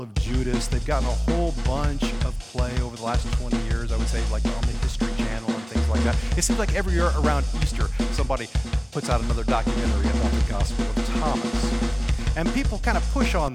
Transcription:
0.16 D1, kick, open hi-hat
0.26 snare
0.34 kick, open hi-hat
0.53 snare, open hi-hat
0.72 D1, kick, open hi-hat
0.81 closed hi-hat
0.90 A1, open hi-hat
1.01 snare
1.10 open hi-hat
1.28 snare, open hi-hat
1.46 D1, open hi-hat
1.57 snare
1.65 kick, open hi-hat
1.75 snare
1.84 kick, open hi-hat
2.02 snare, open hi-hat
2.12 snare
2.21 D1, kick, open hi-hat
2.40 open hi-hat
2.58 kick, open hi-hat
2.68 snare
2.77 kick, open hi-hat
2.96 open hi-hat
3.06 snare
3.14 D1, kick, open hi-hat
3.24 snare
3.33 kick, open hi-hat
3.51 snare, open hi-hat
3.71 D1, kick, open hi-hat
3.81 closed hi-hat
3.89 A1, open hi-hat
3.99 snare
4.08 open hi-hat
4.17 snare
4.26 open hi-hat
4.45 D1, snare, open hi-hat
4.63 kick, open hi-hat
4.73 snare
4.82 kick, open hi-hat
5.00 snare, open hi-hat
5.11 snare
5.19 D1, snare, open hi-hat
5.30 snare
5.38 open hi-hat
5.48 snare, open hi-hat
5.57 snare
5.67 open hi-hat
5.75 D2, snare, open hi-hat
5.95 snare, open hi-hat
5.99 snare, open hi-hat
6.04 snare, open hi-hat
6.13 F1, kick, open hi-hat
6.23 snare
6.31 kick, open hi-hat
6.50 snare, open hi-hat
6.68 F1, kick, open hi-hat
6.79 closed hi-hat
6.87 C2, open hi-hat
6.98 snare
7.06 open hi-hat
7.24 snare, open hi-hat
7.43 F1, open hi-hat
7.54 snare
7.61 kick, open hi-hat
7.72 snare
7.81 kick, open hi-hat
7.99 snare, open hi-hat
8.09 snare
8.17 F1, kick, open hi-hat
8.37 open hi-hat
8.55 kick, open hi-hat
8.65 snare
8.73 kick, open hi-hat
8.92 open hi-hat
9.03 snare
9.11 F1, kick, open hi-hat
9.21 snare
9.29 kick, open hi-hat
9.48 snare, open hi-hat
9.67 F1, snare, open hi-hat
9.76 snare, open hi-hat
9.85 C2, snare, open hi-hat
9.95 snare
10.04 snare, open hi-hat
10.13 snare, open hi-hat
10.22 snare, open hi-hat
10.32 snare, open hi-hat
10.41 F1, kick, open hi-hat
10.51 snare
10.60 kick, open hi-hat
10.70 snare
10.79 snare, open hi-hat
10.97 snare, open hi-hat
11.08 snare
11.15 F1, snare, open hi-hat
11.25 snare, open hi-hat
11.34 snare, open hi-hat
11.44 snare, open hi-hat
11.53 G1, snare, open hi-hat
11.63 snare, open hi-hat
11.71 snare, open hi-hat
11.81 snare, open hi-hat
11.90 G1, open hi-hat
12.00 snare
12.08 D1, kick, open hi-hat
12.19 snare
12.27 kick, open hi-hat
12.46 snare, open hi-hat
12.65 D1, kick, open hi-hat
12.75 closed hi-hat
12.83 A1, open hi-hat
12.93 snare
13.02 open hi-hat
13.21 snare, open hi-hat
13.39 D1, open hi-hat

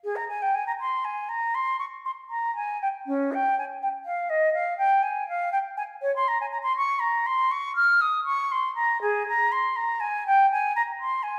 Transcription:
0.04 G#4
0.16 A#5
0.28 G#5
0.42 G5
0.54 G#5
0.66 A#5
0.80 C6
1.04 G#5
1.29 A#5
1.54 C6
1.79 C#6
2.05 C6
2.29 A#5
2.55 G#5
2.82 G5
3.06 C#4
3.32 G5
3.58 G#5
3.82 G5
4.05 F5
4.29 D#5
4.53 F5
4.78 G5
5.02 G#5
5.29 F5
5.52 G5
5.77 G#5
6.01 C#5
6.16 C6
6.28 A#5
6.41 G#5
6.52 A#5
6.63 C6
6.77 C#6
6.99 A#5
7.26 C6
7.51 C#6
7.76 F6
8.01 D#6
8.24 C#6
8.51 C6
8.75 A#5
9.02 G#4
9.28 A#5
9.52 C6
9.76 A#5
10.00 G#5
10.26 G5
10.51 G#5
10.76 A#5
11.00 C6
11.23 G#5

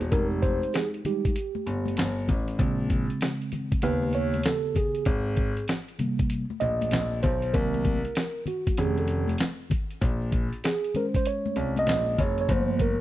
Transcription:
0.01 closed hi-hat, maracas
0.10 F1 G#3 D#4 G4 A#4, kick, closed hi-hat, maracas
0.31 maracas
0.42 C5, kick, closed hi-hat, maracas
0.61 closed hi-hat, maracas
0.73 G#4, snare, closed hi-hat, maracas
0.93 closed hi-hat, maracas
1.05 G3 G#3 D#4 G4, closed hi-hat, low conga, maracas
1.25 kick, closed hi-hat, maracas
1.35 closed hi-hat, maracas
1.55 high conga, maracas
1.66 G1, closed hi-hat, maracas
1.86 closed hi-hat, high conga, maracas
1.97 G1, snare, closed hi-hat, maracas
2.17 maracas
2.28 A1, kick, closed hi-hat, low conga, maracas
2.48 closed hi-hat, maracas
2.58 A#1 C#3 G#3 C4, kick, closed hi-hat, maracas
2.80 maracas
2.90 kick, closed hi-hat, maracas
3.10 closed hi-hat, maracas
3.21 snare, closed hi-hat, maracas
3.42 closed hi-hat, maracas
3.52 closed hi-hat, low conga, maracas
3.72 kick, closed hi-hat, maracas
3.82 D#2 C#3 B3 G4 B4, closed hi-hat, maracas
4.02 high conga, maracas
4.13 C#5, closed hi-hat, maracas
4.34 closed hi-hat, high conga, maracas
4.43 A4, snare, closed hi-hat, maracas
4.64 maracas
4.75 G#4, kick, closed hi-hat, low conga, maracas
4.95 closed hi-hat, maracas
5.05 G#1, kick, closed hi-hat, maracas
5.26 maracas
5.37 kick, closed hi-hat, maracas
5.57 closed hi-hat, maracas
5.68 snare, closed hi-hat, maracas
5.88 closed hi-hat, maracas
5.99 C3 G3 A#3, closed hi-hat, low conga, maracas
6.19 kick, closed hi-hat, maracas
6.30 closed hi-hat, maracas
6.50 high conga, maracas
6.60 A#1 D#5, closed hi-hat, maracas
6.81 closed hi-hat, high conga, maracas
6.91 A#1, snare, closed hi-hat, maracas
7.13 maracas
7.23 B1 C5, kick, closed hi-hat, low conga, maracas
7.42 closed hi-hat, maracas
7.53 C2 D#3 F#3 A#3 A#4, kick, closed hi-hat, maracas
7.74 closed hi-hat, high conga, maracas
7.85 kick, closed hi-hat, high conga, maracas
8.05 closed hi-hat, maracas
8.15 snare, closed hi-hat, maracas
8.36 maracas
8.46 F#4, closed hi-hat, low conga, maracas
8.67 kick, closed hi-hat, high conga, maracas
8.77 F1 D#3 A3 C#4 G#4, closed hi-hat, maracas
8.98 A4, closed hi-hat, high conga, maracas
9.08 closed hi-hat, maracas
9.28 closed hi-hat, high conga, maracas
9.38 snare, closed hi-hat, maracas
9.60 maracas
9.70 kick, closed hi-hat, low conga, maracas
9.90 closed hi-hat, maracas
10.01 A#1, kick, closed hi-hat, maracas
10.21 maracas
10.32 kick, closed hi-hat, maracas
10.52 closed hi-hat, maracas
10.64 G#4, snare, closed hi-hat, maracas
10.84 closed hi-hat, maracas
10.94 G#3 C#4 A#4 C5, closed hi-hat, low conga, maracas
11.14 C5, kick, closed hi-hat, maracas
11.25 C#5, closed hi-hat, maracas
11.46 high conga, maracas
11.56 C2, closed hi-hat, maracas
11.76 D#5, closed hi-hat, high conga, maracas
11.87 A#1, snare, closed hi-hat, maracas
12.08 maracas
12.18 F#1 C#5, kick, closed hi-hat, low conga, maracas
12.38 C#5, closed hi-hat, maracas
12.49 G1 F3 A3 A#3 C5, kick, closed hi-hat, maracas
12.70 maracas
12.79 A#4, kick, closed hi-hat, maracas

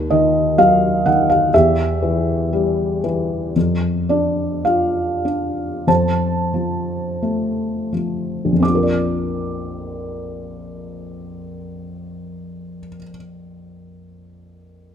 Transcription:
Already playing: D#2
0.10 D#3 D#5
0.58 F#3 F5
1.06 D#3 F#5
1.30 F5
1.54 E2 G4 E5
2.02 E3
2.53 G3
3.04 E3
3.56 F2
4.09 D4 D5
4.65 F4 F5
5.25 D4
5.87 F2 C5 A5
6.54 F3
7.22 A3
7.93 F3
8.45 A#1
8.53 F2
8.60 C4 D6
8.67 F4
8.75 A#4
8.83 D5

